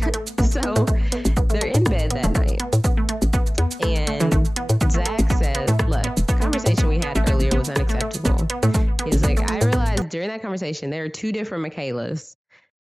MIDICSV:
0, 0, Header, 1, 4, 480
1, 0, Start_track
1, 0, Tempo, 491803
1, 374, Time_signature, 4, 2, 24, 8
1, 9779, End_track
2, 0, Start_track
2, 0, Title_t, "Synth pluck"
2, 0, Program_c, 0, 84
2, 21, Note_on_c, 0, 57, 80
2, 87, Note_off_c, 0, 57, 0
2, 134, Note_on_c, 0, 57, 80
2, 184, Note_off_c, 0, 57, 0
2, 374, Note_on_c, 0, 59, 87
2, 424, Note_off_c, 0, 59, 0
2, 614, Note_on_c, 0, 59, 77
2, 664, Note_off_c, 0, 59, 0
2, 742, Note_on_c, 0, 57, 82
2, 808, Note_off_c, 0, 57, 0
2, 854, Note_on_c, 0, 57, 86
2, 904, Note_off_c, 0, 57, 0
2, 1094, Note_on_c, 0, 59, 74
2, 1144, Note_off_c, 0, 59, 0
2, 1335, Note_on_c, 0, 59, 88
2, 1384, Note_off_c, 0, 59, 0
2, 1462, Note_on_c, 0, 57, 75
2, 1527, Note_off_c, 0, 57, 0
2, 1574, Note_on_c, 0, 57, 75
2, 1624, Note_off_c, 0, 57, 0
2, 1814, Note_on_c, 0, 59, 83
2, 1864, Note_off_c, 0, 59, 0
2, 2054, Note_on_c, 0, 59, 76
2, 2104, Note_off_c, 0, 59, 0
2, 2181, Note_on_c, 0, 57, 76
2, 2247, Note_off_c, 0, 57, 0
2, 2294, Note_on_c, 0, 57, 88
2, 2344, Note_off_c, 0, 57, 0
2, 2534, Note_on_c, 0, 59, 78
2, 2584, Note_off_c, 0, 59, 0
2, 2774, Note_on_c, 0, 59, 83
2, 2824, Note_off_c, 0, 59, 0
2, 2902, Note_on_c, 0, 57, 76
2, 2968, Note_off_c, 0, 57, 0
2, 3014, Note_on_c, 0, 57, 74
2, 3064, Note_off_c, 0, 57, 0
2, 3254, Note_on_c, 0, 59, 91
2, 3304, Note_off_c, 0, 59, 0
2, 3494, Note_on_c, 0, 59, 77
2, 3544, Note_off_c, 0, 59, 0
2, 3734, Note_on_c, 0, 57, 85
2, 3784, Note_off_c, 0, 57, 0
2, 3974, Note_on_c, 0, 57, 73
2, 4024, Note_off_c, 0, 57, 0
2, 4102, Note_on_c, 0, 52, 103
2, 4146, Note_off_c, 0, 52, 0
2, 4214, Note_on_c, 0, 57, 91
2, 4264, Note_off_c, 0, 57, 0
2, 4454, Note_on_c, 0, 59, 77
2, 4504, Note_off_c, 0, 59, 0
2, 4694, Note_on_c, 0, 59, 87
2, 4744, Note_off_c, 0, 59, 0
2, 4822, Note_on_c, 0, 57, 79
2, 4888, Note_off_c, 0, 57, 0
2, 4935, Note_on_c, 0, 57, 80
2, 4984, Note_off_c, 0, 57, 0
2, 5175, Note_on_c, 0, 59, 87
2, 5224, Note_off_c, 0, 59, 0
2, 5415, Note_on_c, 0, 59, 74
2, 5464, Note_off_c, 0, 59, 0
2, 5542, Note_on_c, 0, 57, 75
2, 5607, Note_off_c, 0, 57, 0
2, 5654, Note_on_c, 0, 57, 84
2, 5704, Note_off_c, 0, 57, 0
2, 5894, Note_on_c, 0, 59, 77
2, 5944, Note_off_c, 0, 59, 0
2, 6134, Note_on_c, 0, 59, 88
2, 6184, Note_off_c, 0, 59, 0
2, 6262, Note_on_c, 0, 57, 75
2, 6328, Note_off_c, 0, 57, 0
2, 6374, Note_on_c, 0, 57, 80
2, 6424, Note_off_c, 0, 57, 0
2, 6614, Note_on_c, 0, 59, 83
2, 6664, Note_off_c, 0, 59, 0
2, 6853, Note_on_c, 0, 59, 78
2, 6904, Note_off_c, 0, 59, 0
2, 6982, Note_on_c, 0, 57, 77
2, 7047, Note_off_c, 0, 57, 0
2, 7094, Note_on_c, 0, 57, 90
2, 7144, Note_off_c, 0, 57, 0
2, 7334, Note_on_c, 0, 59, 79
2, 7384, Note_off_c, 0, 59, 0
2, 7574, Note_on_c, 0, 59, 82
2, 7624, Note_off_c, 0, 59, 0
2, 7701, Note_on_c, 0, 57, 79
2, 7767, Note_off_c, 0, 57, 0
2, 7814, Note_on_c, 0, 57, 74
2, 7864, Note_off_c, 0, 57, 0
2, 8054, Note_on_c, 0, 59, 88
2, 8104, Note_off_c, 0, 59, 0
2, 8294, Note_on_c, 0, 59, 81
2, 8344, Note_off_c, 0, 59, 0
2, 8422, Note_on_c, 0, 57, 79
2, 8487, Note_off_c, 0, 57, 0
2, 8534, Note_on_c, 0, 57, 85
2, 8584, Note_off_c, 0, 57, 0
2, 8774, Note_on_c, 0, 59, 76
2, 8824, Note_off_c, 0, 59, 0
2, 9014, Note_on_c, 0, 59, 87
2, 9064, Note_off_c, 0, 59, 0
2, 9142, Note_on_c, 0, 57, 77
2, 9208, Note_off_c, 0, 57, 0
2, 9254, Note_on_c, 0, 57, 75
2, 9304, Note_off_c, 0, 57, 0
2, 9494, Note_on_c, 0, 59, 85
2, 9544, Note_off_c, 0, 59, 0
2, 9734, Note_on_c, 0, 59, 76
2, 9779, Note_off_c, 0, 59, 0
2, 9779, End_track
3, 0, Start_track
3, 0, Title_t, "FM bass"
3, 0, Program_c, 1, 39
3, 374, Note_on_c, 1, 33, 103
3, 454, Note_off_c, 1, 33, 0
3, 741, Note_on_c, 1, 45, 95
3, 812, Note_off_c, 1, 45, 0
3, 1221, Note_on_c, 1, 33, 111
3, 1625, Note_off_c, 1, 33, 0
3, 1701, Note_on_c, 1, 45, 97
3, 2105, Note_off_c, 1, 45, 0
3, 2182, Note_on_c, 1, 28, 101
3, 2252, Note_off_c, 1, 28, 0
3, 2661, Note_on_c, 1, 45, 100
3, 2732, Note_off_c, 1, 45, 0
3, 3141, Note_on_c, 1, 33, 107
3, 3286, Note_off_c, 1, 33, 0
3, 3493, Note_on_c, 1, 40, 100
3, 3574, Note_off_c, 1, 40, 0
3, 4214, Note_on_c, 1, 33, 101
3, 4294, Note_off_c, 1, 33, 0
3, 4582, Note_on_c, 1, 45, 93
3, 4652, Note_off_c, 1, 45, 0
3, 5062, Note_on_c, 1, 33, 111
3, 5465, Note_off_c, 1, 33, 0
3, 5542, Note_on_c, 1, 45, 97
3, 5945, Note_off_c, 1, 45, 0
3, 6022, Note_on_c, 1, 28, 101
3, 6092, Note_off_c, 1, 28, 0
3, 6502, Note_on_c, 1, 45, 96
3, 6572, Note_off_c, 1, 45, 0
3, 6982, Note_on_c, 1, 33, 105
3, 7126, Note_off_c, 1, 33, 0
3, 7221, Note_on_c, 1, 33, 88
3, 7292, Note_off_c, 1, 33, 0
3, 7334, Note_on_c, 1, 33, 105
3, 7414, Note_off_c, 1, 33, 0
3, 8054, Note_on_c, 1, 33, 102
3, 8134, Note_off_c, 1, 33, 0
3, 8421, Note_on_c, 1, 45, 99
3, 8491, Note_off_c, 1, 45, 0
3, 8901, Note_on_c, 1, 33, 107
3, 9305, Note_off_c, 1, 33, 0
3, 9381, Note_on_c, 1, 45, 96
3, 9779, Note_off_c, 1, 45, 0
3, 9779, End_track
4, 0, Start_track
4, 0, Title_t, "Drums"
4, 22, Note_on_c, 9, 69, 31
4, 120, Note_off_c, 9, 69, 0
4, 134, Note_on_c, 9, 42, 96
4, 231, Note_off_c, 9, 42, 0
4, 262, Note_on_c, 9, 69, 46
4, 359, Note_off_c, 9, 69, 0
4, 374, Note_on_c, 9, 36, 122
4, 374, Note_on_c, 9, 69, 53
4, 471, Note_off_c, 9, 36, 0
4, 471, Note_off_c, 9, 69, 0
4, 502, Note_on_c, 9, 69, 29
4, 599, Note_off_c, 9, 69, 0
4, 614, Note_on_c, 9, 42, 101
4, 711, Note_off_c, 9, 42, 0
4, 742, Note_on_c, 9, 42, 38
4, 742, Note_on_c, 9, 69, 41
4, 840, Note_off_c, 9, 42, 0
4, 840, Note_off_c, 9, 69, 0
4, 854, Note_on_c, 9, 36, 127
4, 854, Note_on_c, 9, 69, 51
4, 951, Note_off_c, 9, 36, 0
4, 952, Note_off_c, 9, 69, 0
4, 1094, Note_on_c, 9, 42, 98
4, 1192, Note_off_c, 9, 42, 0
4, 1222, Note_on_c, 9, 69, 43
4, 1319, Note_off_c, 9, 69, 0
4, 1334, Note_on_c, 9, 36, 120
4, 1334, Note_on_c, 9, 69, 52
4, 1431, Note_off_c, 9, 69, 0
4, 1432, Note_off_c, 9, 36, 0
4, 1462, Note_on_c, 9, 69, 29
4, 1559, Note_off_c, 9, 69, 0
4, 1574, Note_on_c, 9, 42, 99
4, 1671, Note_off_c, 9, 42, 0
4, 1702, Note_on_c, 9, 69, 41
4, 1800, Note_off_c, 9, 69, 0
4, 1814, Note_on_c, 9, 36, 127
4, 1814, Note_on_c, 9, 37, 107
4, 1814, Note_on_c, 9, 69, 53
4, 1911, Note_off_c, 9, 36, 0
4, 1912, Note_off_c, 9, 37, 0
4, 1912, Note_off_c, 9, 69, 0
4, 1942, Note_on_c, 9, 69, 29
4, 2039, Note_off_c, 9, 69, 0
4, 2054, Note_on_c, 9, 42, 102
4, 2151, Note_off_c, 9, 42, 0
4, 2181, Note_on_c, 9, 69, 42
4, 2279, Note_off_c, 9, 69, 0
4, 2294, Note_on_c, 9, 36, 124
4, 2294, Note_on_c, 9, 69, 50
4, 2391, Note_off_c, 9, 36, 0
4, 2392, Note_off_c, 9, 69, 0
4, 2422, Note_on_c, 9, 69, 27
4, 2520, Note_off_c, 9, 69, 0
4, 2534, Note_on_c, 9, 42, 102
4, 2631, Note_off_c, 9, 42, 0
4, 2662, Note_on_c, 9, 42, 39
4, 2662, Note_on_c, 9, 69, 41
4, 2760, Note_off_c, 9, 42, 0
4, 2760, Note_off_c, 9, 69, 0
4, 2774, Note_on_c, 9, 36, 117
4, 2774, Note_on_c, 9, 69, 52
4, 2871, Note_off_c, 9, 36, 0
4, 2871, Note_off_c, 9, 69, 0
4, 3014, Note_on_c, 9, 42, 103
4, 3111, Note_off_c, 9, 42, 0
4, 3142, Note_on_c, 9, 69, 40
4, 3239, Note_off_c, 9, 69, 0
4, 3253, Note_on_c, 9, 69, 50
4, 3254, Note_on_c, 9, 36, 118
4, 3351, Note_off_c, 9, 36, 0
4, 3351, Note_off_c, 9, 69, 0
4, 3382, Note_on_c, 9, 69, 27
4, 3479, Note_off_c, 9, 69, 0
4, 3494, Note_on_c, 9, 42, 98
4, 3591, Note_off_c, 9, 42, 0
4, 3622, Note_on_c, 9, 69, 42
4, 3720, Note_off_c, 9, 69, 0
4, 3734, Note_on_c, 9, 36, 127
4, 3734, Note_on_c, 9, 37, 108
4, 3734, Note_on_c, 9, 69, 54
4, 3831, Note_off_c, 9, 36, 0
4, 3832, Note_off_c, 9, 37, 0
4, 3832, Note_off_c, 9, 69, 0
4, 3862, Note_on_c, 9, 42, 40
4, 3862, Note_on_c, 9, 69, 29
4, 3960, Note_off_c, 9, 42, 0
4, 3960, Note_off_c, 9, 69, 0
4, 3974, Note_on_c, 9, 42, 101
4, 4071, Note_off_c, 9, 42, 0
4, 4102, Note_on_c, 9, 69, 41
4, 4199, Note_off_c, 9, 69, 0
4, 4214, Note_on_c, 9, 36, 118
4, 4214, Note_on_c, 9, 69, 50
4, 4311, Note_off_c, 9, 36, 0
4, 4312, Note_off_c, 9, 69, 0
4, 4342, Note_on_c, 9, 69, 30
4, 4439, Note_off_c, 9, 69, 0
4, 4454, Note_on_c, 9, 42, 100
4, 4551, Note_off_c, 9, 42, 0
4, 4581, Note_on_c, 9, 42, 38
4, 4581, Note_on_c, 9, 69, 39
4, 4679, Note_off_c, 9, 42, 0
4, 4679, Note_off_c, 9, 69, 0
4, 4693, Note_on_c, 9, 69, 51
4, 4694, Note_on_c, 9, 36, 119
4, 4791, Note_off_c, 9, 36, 0
4, 4791, Note_off_c, 9, 69, 0
4, 4934, Note_on_c, 9, 42, 101
4, 5031, Note_off_c, 9, 42, 0
4, 5062, Note_on_c, 9, 69, 42
4, 5159, Note_off_c, 9, 69, 0
4, 5174, Note_on_c, 9, 36, 112
4, 5174, Note_on_c, 9, 69, 50
4, 5271, Note_off_c, 9, 36, 0
4, 5271, Note_off_c, 9, 69, 0
4, 5302, Note_on_c, 9, 69, 28
4, 5399, Note_off_c, 9, 69, 0
4, 5414, Note_on_c, 9, 42, 98
4, 5511, Note_off_c, 9, 42, 0
4, 5542, Note_on_c, 9, 69, 42
4, 5640, Note_off_c, 9, 69, 0
4, 5654, Note_on_c, 9, 36, 115
4, 5654, Note_on_c, 9, 37, 106
4, 5654, Note_on_c, 9, 69, 52
4, 5751, Note_off_c, 9, 36, 0
4, 5752, Note_off_c, 9, 37, 0
4, 5752, Note_off_c, 9, 69, 0
4, 5782, Note_on_c, 9, 69, 30
4, 5880, Note_off_c, 9, 69, 0
4, 5894, Note_on_c, 9, 42, 94
4, 5991, Note_off_c, 9, 42, 0
4, 6021, Note_on_c, 9, 69, 44
4, 6119, Note_off_c, 9, 69, 0
4, 6134, Note_on_c, 9, 36, 115
4, 6134, Note_on_c, 9, 69, 51
4, 6231, Note_off_c, 9, 36, 0
4, 6231, Note_off_c, 9, 69, 0
4, 6262, Note_on_c, 9, 69, 31
4, 6360, Note_off_c, 9, 69, 0
4, 6374, Note_on_c, 9, 42, 97
4, 6471, Note_off_c, 9, 42, 0
4, 6502, Note_on_c, 9, 42, 37
4, 6502, Note_on_c, 9, 69, 42
4, 6600, Note_off_c, 9, 42, 0
4, 6600, Note_off_c, 9, 69, 0
4, 6614, Note_on_c, 9, 36, 117
4, 6614, Note_on_c, 9, 69, 51
4, 6711, Note_off_c, 9, 36, 0
4, 6712, Note_off_c, 9, 69, 0
4, 6854, Note_on_c, 9, 42, 90
4, 6952, Note_off_c, 9, 42, 0
4, 6982, Note_on_c, 9, 69, 44
4, 7079, Note_off_c, 9, 69, 0
4, 7094, Note_on_c, 9, 36, 114
4, 7094, Note_on_c, 9, 69, 52
4, 7191, Note_off_c, 9, 36, 0
4, 7191, Note_off_c, 9, 69, 0
4, 7221, Note_on_c, 9, 69, 29
4, 7319, Note_off_c, 9, 69, 0
4, 7333, Note_on_c, 9, 42, 90
4, 7431, Note_off_c, 9, 42, 0
4, 7462, Note_on_c, 9, 69, 42
4, 7559, Note_off_c, 9, 69, 0
4, 7573, Note_on_c, 9, 37, 103
4, 7573, Note_on_c, 9, 69, 54
4, 7574, Note_on_c, 9, 36, 113
4, 7671, Note_off_c, 9, 36, 0
4, 7671, Note_off_c, 9, 37, 0
4, 7671, Note_off_c, 9, 69, 0
4, 7701, Note_on_c, 9, 69, 31
4, 7799, Note_off_c, 9, 69, 0
4, 7813, Note_on_c, 9, 42, 92
4, 7911, Note_off_c, 9, 42, 0
4, 7941, Note_on_c, 9, 69, 43
4, 8039, Note_off_c, 9, 69, 0
4, 8054, Note_on_c, 9, 36, 106
4, 8054, Note_on_c, 9, 69, 54
4, 8151, Note_off_c, 9, 36, 0
4, 8151, Note_off_c, 9, 69, 0
4, 8181, Note_on_c, 9, 69, 31
4, 8279, Note_off_c, 9, 69, 0
4, 8293, Note_on_c, 9, 42, 95
4, 8390, Note_off_c, 9, 42, 0
4, 8421, Note_on_c, 9, 42, 36
4, 8421, Note_on_c, 9, 69, 44
4, 8518, Note_off_c, 9, 42, 0
4, 8518, Note_off_c, 9, 69, 0
4, 8533, Note_on_c, 9, 36, 110
4, 8533, Note_on_c, 9, 69, 54
4, 8631, Note_off_c, 9, 36, 0
4, 8631, Note_off_c, 9, 69, 0
4, 8773, Note_on_c, 9, 42, 96
4, 8871, Note_off_c, 9, 42, 0
4, 8901, Note_on_c, 9, 69, 45
4, 8999, Note_off_c, 9, 69, 0
4, 9013, Note_on_c, 9, 36, 111
4, 9013, Note_on_c, 9, 69, 56
4, 9111, Note_off_c, 9, 36, 0
4, 9111, Note_off_c, 9, 69, 0
4, 9141, Note_on_c, 9, 69, 30
4, 9239, Note_off_c, 9, 69, 0
4, 9253, Note_on_c, 9, 42, 92
4, 9351, Note_off_c, 9, 42, 0
4, 9382, Note_on_c, 9, 69, 46
4, 9480, Note_off_c, 9, 69, 0
4, 9494, Note_on_c, 9, 36, 118
4, 9494, Note_on_c, 9, 37, 105
4, 9494, Note_on_c, 9, 69, 55
4, 9591, Note_off_c, 9, 36, 0
4, 9592, Note_off_c, 9, 37, 0
4, 9592, Note_off_c, 9, 69, 0
4, 9622, Note_on_c, 9, 69, 32
4, 9719, Note_off_c, 9, 69, 0
4, 9734, Note_on_c, 9, 42, 91
4, 9779, Note_off_c, 9, 42, 0
4, 9779, End_track
0, 0, End_of_file